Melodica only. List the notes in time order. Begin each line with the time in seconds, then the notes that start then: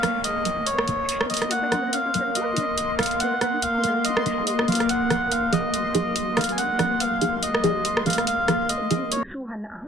Already playing: F5
0.24 D#5
0.66 C#5
1.30 D#5
1.51 F#5
1.93 F5
2.35 D#5
2.99 F5
3.20 F#5
3.41 F#5
3.63 F5
4.05 D#5
4.47 D#5
4.68 F5
4.89 F#5
5.32 F5
5.53 D#5
6.37 F5
6.52 G#5
6.58 F#5
7.00 F5
7.36 F5
7.42 D#5
8.06 F5
8.27 F5
8.69 D#5
9.12 C#5